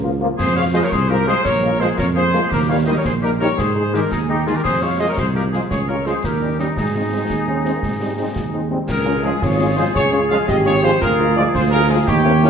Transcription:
Already playing: C#2
0.03 F3 A#3 F4
0.21 F3 A#3 F4
0.38 F2 G#4 C5, concert bass drum, snare, crash
0.56 F3 G#3 F4 C#5 F5
0.74 F3 G#3 F4 C5 D#5
0.83 A#4 C#5
0.90 C2 G#4 C5, concert bass drum, snare
1.09 F3 G#3 F4 G4 A#4
1.27 F3 G#3 F4 G#4 C5, snare
1.44 A#1 A#4 C#5, concert bass drum, snare
1.63 G#3 A#3 F4
1.79 F3 G#3 A#3 F4 G#4 C5, snare
1.97 F2 A#4 C#5, concert bass drum, snare
2.15 G#3 A#3 F4 G#4 C5
2.34 F3 G#3 A#3 F4, snare
2.50 D#2 G4 A#4, concert bass drum, snare
2.69 G3 A#3 D#4 C#5 F5
2.86 D#3 G3 A#3 D#4 C5 D#5
2.96 A#4 C#5
3.04 A#1 G#4 C5, concert bass drum, snare
3.22 G3 A#3 D#4 G4 A#4
3.40 D#3 G3 A#3 D#4 A#4 C#5, snare
3.58 G#2 G#4 C5, concert bass drum, snare
3.76 G#3 D#4
3.93 D#3 G#3 D#4 G4 A#4, snare
4.11 D#2 D#4 G#4, concert bass drum, snare
4.28 G#3 D#4 G4
4.46 D#3 G#3 D#4 F4 G#4, snare
4.55 G4 A#4
4.63 F2 G#4 C5, concert bass drum, snare, crash
4.82 G#3 F4 C#5 F5
5.00 F3 G#3 F4 C5 D#5
5.08 A#4 C#5
5.17 C2 G#4 C5, concert bass drum, snare
5.35 G#3 F4 G4 A#4
5.53 F3 G#3 F4 G#4 C5, snare
5.70 C#2 G#4 C#5, concert bass drum, snare
5.88 G#3 C#4 F4 A#4 C#5
6.06 F3 G#3 C#4 F4 G#4 C5, snare
6.23 D#2 G4 A#4, concert bass drum, snare
6.41 G3 C#4 D#4
6.58 G3 C#4 D#4 G4, snare
6.76 G#2 D#4 G#4, concert bass drum, snare
6.96 G#3 C4 D#4
7.12 G#3 C4 D#4
7.29 D#2 G#3, concert bass drum, snare
7.48 G#3 C4 C#4 D#4
7.65 G#3 C4 D#4, snare
7.74 A#3
7.82 G#2 G#3, concert bass drum, snare
8.00 G3 G#3 C4 D#4
8.17 G#3 C4 D#4
8.35 D#2 G#3, concert bass drum, snare
8.53 G#3 C4 D#4
8.71 G3 G#3 C4 D#4
8.88 C#2 F4 G#4 A#4, concert bass drum, snare, crash
9.06 G#3 C#4 F4
9.23 F3 G#3 C#4 F4 G#4
9.42 G#1 F4 C#5, concert bass drum, snare
9.59 G#3 C#4 F4
9.76 F3 G#3 C#4 F4 C5
9.94 C#2 G#4 C#5, concert bass drum, snare
10.12 G#3 C#4 F4 C#5
10.29 F3 G#3 C#4 F4 F5, snare
10.48 G#1 G4 D#5, concert bass drum, snare
10.65 G#3 C#4 F4 C#5, snare
10.83 F3 G#3 C#4 F4 C5, snare
11.01 D2 F4 G#4 A#4, concert bass drum, snare
11.19 G#3 F4
11.36 F3 G#3 F4 D5
11.53 D2 C5, concert bass drum, snare
11.71 G#3 F4 A#4
11.89 F3 G#3 F4 G#4
12.07 D#2 D#4 E4 G4 C#5, concert bass drum, snare
12.24 A#3 C4 C#4 E4
12.43 E3 A#3 C#4 E4, snare

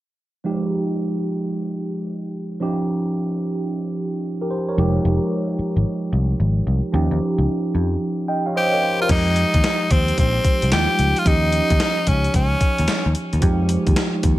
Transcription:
0.44 F3 G#3 D#4 G4
2.60 F3 C#4 D#4 G4
4.41 G4 A#4
4.51 C5
4.69 A#4 C#5
4.77 F1 F3 G#3 D#4 G4
5.05 F1
5.59 muted picked electric bass stroke
5.76 G#1
6.13 C2
6.40 G#1
6.67 C2
6.92 D#2 F3 C#4 D#4 G4
7.11 D#2
7.38 C#2
7.75 F2
8.28 D#5 G5
8.46 C#5 F5
8.56 G4 C5 D#5
8.73 A#4 C#5
8.83 C5
9.00 F4 G4 A#4
9.09 F2 F3 G#3 D#4 G4, kick, closed hi-hat, crash
9.36 closed hi-hat
9.54 D#2, kick, closed hi-hat
9.64 snare, closed hi-hat
9.91 D#2 C4, kick, closed hi-hat
10.08 closed hi-hat
10.18 A#1 C4, kick, closed hi-hat
10.45 kick, closed hi-hat
10.62 C2, closed hi-hat
10.71 D#2 F3 G3 D#4 F4 G4, snare, closed hi-hat
10.78 G#3
10.99 C#2, closed hi-hat
11.16 F4, closed hi-hat
11.25 D#2 F3 C#4 D#4 G4, kick, closed hi-hat
11.52 closed hi-hat
11.70 D#2, kick, closed hi-hat
11.80 snare, closed hi-hat
12.07 C#2 C#4, kick, closed hi-hat
12.24 closed hi-hat
12.34 C#2 C#4, kick, closed hi-hat
12.61 kick, closed hi-hat
12.78 D#2, closed hi-hat
12.88 muted picked electric bass stroke, snare, closed hi-hat
13.06 D#2
13.15 closed hi-hat
13.33 D#2, closed hi-hat
13.41 F2 F3 G#3 D#4 G4, kick, closed hi-hat
13.69 closed hi-hat
13.87 D#2, kick, closed hi-hat
13.96 snare, closed hi-hat
14.23 D#2, kick, closed hi-hat

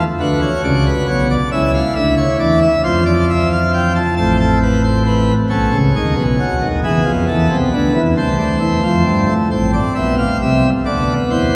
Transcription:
0.20 D2 D3 F#4 B4
0.42 C#5
0.64 C#2 C#3 D5
0.87 B4
1.08 B1 B2 C#5
1.30 D5
1.52 C#2 C#3 E4 E5
1.75 F5
1.96 D2 D3 E5
2.17 C#5
2.39 E2 E3 D5
2.62 E5
2.84 F2 F3 F4 C5
3.06 D5
3.30 E5
3.53 F5
3.74 G5
3.96 A5
4.17 A1 A2 C4 A5
4.40 A4
4.63 B4
4.84 C5
5.06 B4
5.49 B1 B2 C#4 A4
5.73 C#2 C#3
5.96 D#2 D#3 G#4
6.16 B1 B2
6.39 C#2 C#3 F#4
6.62 D#2 D#3
6.84 E2 E3 B3 G#4
7.05 F2 F3
7.28 E2 E3 A4
7.51 C2 C3
7.73 D2 D3 B4
7.94 E2 E3
8.16 C2 C3 A3 C5
8.38 D2 D3
8.60 E2 E3
8.83 F2 F3
9.06 G2 G3
9.29 A3
9.51 A1 A2 C4 C5
9.74 D5
9.95 B1 B2 E5
10.18 F5
10.41 C2 C3 E5
10.86 D2 D3 B3 D5
11.30 E2 E3 C5

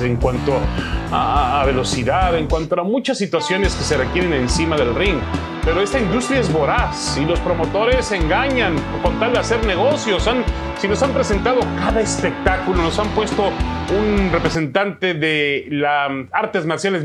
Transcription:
0.06 E1 E2 B2
0.20 E1 E2 B2, kick, open hi-hat
0.34 D2 D3 A3 D4
0.50 open hi-hat
0.63 A#1 A#2 F3, kick
0.76 E1 E2 B2, snare, open hi-hat
0.92 A1 A2 E3, kick
1.06 E1 E2 B2, open hi-hat
1.20 G1 G2 D3
1.36 E1 E2 B2 E3, kick, open hi-hat
1.64 G1 G2 D3 G3, kick, open hi-hat
1.90 E1 E2, snare, open hi-hat
1.94 B2
2.22 E1 E2 B2, kick, open hi-hat
2.35 E1 E2 B2
2.50 kick, crash
3.39 D4
3.64 E1 E2 B2 E3 G3 B3 E4, kick, crash
3.93 ride
4.07 C#2
4.20 E2 B2 E3 G3 B3 E4, snare, ride
4.33 E3 G3 B3 E4
4.48 E2 D4, muted overdriven electric guitar stroke, kick, ride
4.61 E3 G3 B3 E4
4.77 E1 E3 G3 B3 E4, ride
4.91 E3 G3 B3 E4
5.04 E3 G3 B3 E4, kick, ride
5.10 E4
5.21 E2
5.32 E2 B2 E3 G3 B3 E4, snare, ride
5.39 E4
5.48 E3 G3 B3 E4
5.61 G1 G2 D3 G3 B3 D4 G4, kick, ride
5.66 G4
5.76 G3 B3 D4 G4
5.90 B1 G2 D3 G3 B3 D4 G4, ride
6.21 G4, ride
6.34 D2
6.48 G2 D3 G3 B3 D4 E4 G4, snare, ride
6.64 G3 B3 D4 G4
6.77 D2 D4, muted overdriven electric guitar stroke, kick, ride
6.91 G3 B3 D4 G4
7.05 D2 G3 B3 D4 G4, ride
7.18 G3 B3 D4 G4
7.33 G3 B3 D4 G4, kick, ride
7.49 G1
7.61 G2 D3 G3 B3 D4 G4, snare, ride
7.76 G3 B3 D4 G4
7.90 E1 G3 B3 D4 G4, kick, ride
8.03 G3 B3 D4 G4
8.17 A1 A2 E3 A3 C#4 A4, kick, ride
8.23 E4
8.50 ride
8.63 F#1
8.76 A2 E3 A3 C#4 A4, snare, ride
8.91 A3 C#4 A4
9.03 A2, muted overdriven electric guitar stroke, kick, ride
9.08 C#4
9.19 A3 C#4 A4
9.33 A1 E3 A3 C#4 E4 A4, ride
9.47 A3 C#4 A4
9.61 E3 A3 C#4 E4 A4, kick, ride
9.76 A2
9.90 A2 E3 A3 C#4 A4, snare, ride
10.04 A3 C#4 A4
10.18 F#1 E3 A3 C#4 E4 A4, kick, ride
10.32 A3 C#4 A4
10.46 C#2 A2 E3 A3 C#4 A4, kick, ride
10.76 ride
10.90 E2
11.03 A2 E3 A3 C#4 E4 A4, snare, ride
11.19 A3 C#4 A4
11.32 E2 C#4, muted overdriven electric guitar stroke, kick, ride
11.48 A3 C#4 A4
11.61 E2 E3 A3 C#4 A4, ride
11.74 A3 C#4 A4
11.89 E3 A3 C#4 A4, kick, ride
12.04 A1
12.17 A2 E3 A3 C#4 A4, snare, ride
12.31 A3 C#4 A4
12.45 F#1 E3 A3 C#4 A4, kick, ride
12.50 C#4
12.59 A3 C#4 A4, snare
12.74 E1 E2 B2 E3 G3 B3 E4 G4, kick, crash
12.88 E3 G3 B3 G4
13.02 E3 G3 B3 G4, ride
13.17 C#2 E3 G3 B3 G4
13.32 E2 B2 E3 G3 B3 E4 G4, snare, ride
13.46 E3 G3 E4 G4
13.59 E2 E3 G3 B3 G4, muted overdriven electric guitar stroke, kick, ride
13.64 D4
13.74 E3 G3 B3 E4 G4
13.88 E1 E3 G3 E4 G4, ride
14.03 E3 G3 E4 G4
14.16 E3 G3 B3 E4 G4, kick, ride
14.29 F#1 E3 G3 B3 G4
14.45 E2 B2 E3 G3 B3 E4 G4, snare, ride

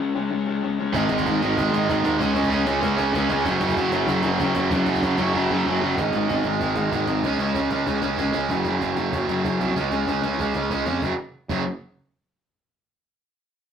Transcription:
0.00 C#3 G#3 C#4
0.15 C#3 G#3 C#4
0.31 C#3 G#3 C#4
0.48 C#3 G#3 C#4
0.64 C#3 G#3 C#4
0.79 C#3 G#3 C#4
0.94 G#1 G#2 D#3 G#3, cajon bass
1.09 G#1 G#2 D#3 G#3, cajon slap
1.18 cajon bass
1.25 G#1 G#2 D#3 G#3, cajon bass
1.42 G#1 G#2 D#3 G#3, cajon slap
1.57 G#1 G#2 D#3 G#3, cajon bass
1.72 G#1 G#2 D#3 G#3, cajon slap
1.88 G#1 G#2 D#3 G#3, cajon bass
2.04 D#2 G#2 D#3 G#3, cajon slap
2.19 C#2 C#3 G#3 C#4, cajon bass
2.35 C#2 C#3 G#3 C#4, cajon slap
2.44 cajon bass
2.51 C#2 C#3 G#3 C#4, cajon bass
2.66 C#2 C#3 G#3 C#4, cajon slap
2.82 C#2 C#3 G#3 C#4, cajon bass
2.98 C#2 C#3 G#3 C#4, cajon slap
3.14 C#2 C#3 G#3 C#4, cajon bass
3.29 C#2 C#3 G#3 C#4, cajon slap
3.44 F#1 F#2 C#3 F#3, cajon bass
3.61 F#1 F#2 C#3 F#3, cajon slap
3.69 cajon bass
3.76 F#1 F#2 C#3 F#3, cajon bass
3.92 F#1 F#2 C#3 F#3, cajon slap
4.07 F#1 F#2 C#3 F#3, cajon bass
4.23 F#1 F#2 C#3 F#3, cajon slap
4.39 F#1 F#2 C#3 F#3, cajon bass
4.55 F#1 F#2 C#3 F#3, cajon slap
4.71 F#1 F#2 C#3 F#3, cajon bass
4.86 F#1 F#2 C#3 F#3, cajon slap
4.95 cajon bass
5.02 F#1 F#2 C#3 F#3, cajon bass
5.18 F#1 F#2 C#3 F#3, cajon slap
5.35 F#1 F#2 C#3 F#3
5.50 F#1 F#2 C#3 F#3
5.66 F#1 F#2 C#3 F#3
5.82 F#1 F#2 C#3 F#3
5.97 G#1 G#2 D#3 G#3, cajon bass
6.12 G#1 G#2 D#3 G#3, cajon slap
6.29 G#1 G#2 D#3 G#3, cajon bass
6.44 G#1 G#2 D#3 G#3, cajon slap
6.60 G#1 G#2 D#3 G#3, cajon bass
6.75 G#1 G#2 D#3 G#3, cajon slap
6.92 G#1 G#2 D#3 G#3, cajon bass
7.07 G#1 G#2 D#3 G#3, cajon slap
7.23 C#2 C#3 G#3 C#4, cajon bass
7.39 C#2 C#3 G#3 C#4, cajon slap
7.55 C#2 C#3 G#3 C#4, cajon bass
7.71 C#2 C#3 G#3 C#4, cajon slap
7.86 C#2 C#3 G#3 C#4, cajon bass
8.02 C#2 C#3 G#3 C#4, cajon slap
8.18 C#2 C#3 G#3 C#4, cajon bass
8.33 C#2 C#3 G#3 C#4, cajon slap
8.49 F#1 F#2 C#3 F#3, cajon bass
8.63 F#1 F#2 C#3 F#3, cajon slap
8.68 F#2 C#3 F#3
8.81 F#1 F#2 C#3 F#3, cajon bass
8.97 F#1 F#2 C#3 F#3, cajon slap
9.12 F#1 F#2 C#3 F#3, cajon bass
9.28 F#1 F#2 C#3 F#3, cajon slap
9.45 F#1 F#2 C#3 F#3, cajon bass
9.60 C2 F#2 C#3 F#3, cajon slap
9.76 C#2 C#3 G#3 C#4, cajon bass
9.91 C#2 G#3 C#4, cajon slap
9.95 C#3
10.07 C#2 C#3 G#3 C#4, cajon bass
10.23 C#2 G#3 C#4, cajon slap
10.27 C#3
10.39 C#2 C#3 G#3 C#4, cajon bass
10.54 C#2 C#3 G#3 C#4, cajon slap
10.71 C#2 C#3 G#3 C#4, cajon bass
10.86 F2 C#3 G#3 C#4, cajon slap
11.02 F#1 F#2 C#3 F#3, cajon bass, cajon slap
11.49 F#1 F#2 C#3 F#3, cajon bass

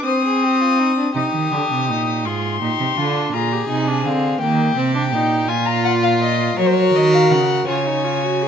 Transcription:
0.05 C4 C5 D#6
0.25 G#4
0.43 G4
0.61 F4
0.79 D#4
0.98 D4
1.15 C3 D#4 G4 D#6
1.34 D#3
1.51 D3 D4
1.72 C3
1.89 A#2 D#4
2.25 G#2 F4 G#4 C6
2.62 A#2 D#4 G4
2.80 C3
2.97 D3 D4 F4
3.33 A#2 F4 G#4 A#5
3.52 G4
3.69 C3 D#4 G#5
3.88 D4
4.05 D3 C4 F5
4.41 D#3 A#3 G4 G5
4.76 C3 C4
4.95 D4
5.12 A#2 D#4
5.48 A#2 F4 G#5
5.66 A#5
5.84 F#5
6.02 F5
6.21 D#5
6.57 F#3 F#4 A#4 C#5
6.66 C5
6.73 C#5
6.95 D#3 D#5
7.14 F5
7.31 C#3 F#5
7.67 C#3 F4 C#5 G#5
7.87 D#4
8.04 F4
8.23 F#4
8.43 G#4

